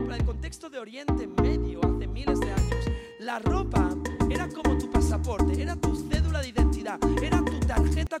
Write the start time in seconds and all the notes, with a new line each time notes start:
Already playing: A#1
0.20 C2, kick
1.08 A#3 C4 D#4 G4, kick
1.38 A#1 A#3 D4 F4 G#4, kick
1.82 G#1 A#3 D4 F4 G#4, kick
2.27 G#1 A#3 D4 F4 G#4
2.42 G4, cross-stick
2.57 A#1 G#4, kick
2.72 A#4, cross-stick
2.87 kick
3.46 G#1 A#3 D4 F4 G#4, kick
3.75 D#2 A#3 D4 D#4 G4, kick, shaker
3.91 shaker
4.05 cross-stick, closed hi-hat, shaker
4.20 D2 A#3 D4 D#4 G4, kick, shaker
4.35 cross-stick, shaker
4.50 shaker
4.65 D2 A#3 D4 D#4 G4, cross-stick, closed hi-hat, shaker
4.80 shaker
4.94 D#2 A#3 D4 D#4 G4, kick, shaker
5.09 shaker
5.24 closed hi-hat, shaker
5.39 D#2 A#3 D4 D#4 G4, shaker
5.54 shaker
5.69 shaker
5.83 D2 A#3 D4 D#4 G4, kick, closed hi-hat, shaker
5.98 shaker
6.13 D#2, kick, shaker
6.28 shaker
6.43 closed hi-hat, shaker
6.58 C2 A#3 D4 D#4 G4, kick, shaker
6.72 shaker
6.88 shaker
7.02 A#1 A#3 D4 D#4 G4, closed hi-hat, shaker
7.17 cross-stick, shaker
7.32 D#2 A#3 D4 D#4 G4, kick, shaker
7.47 cross-stick, shaker
7.62 kick, closed hi-hat, shaker
7.76 D2 A#3 D4 D#4 G4, shaker
7.92 shaker